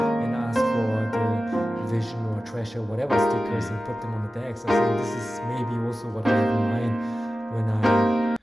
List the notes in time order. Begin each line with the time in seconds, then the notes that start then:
Already playing: D#3 G#3 A#3 C#4 D#4 A#4 D#5
0.56 C4 C5
1.13 A#3 A#4
1.52 G#2 F3 C4
3.10 G#3 D#4 F4 G4 A#4
4.67 G#3 D#4 F4 G4 A#4
6.25 A#3 C4 D#4 G4 C5
7.83 A#3 C4 D#4 G4 A#4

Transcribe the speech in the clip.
and asked for the vision or Thrasher, whatever stickers, Mm. and put them on the decks. I think this is maybe also what I have in mind when I'm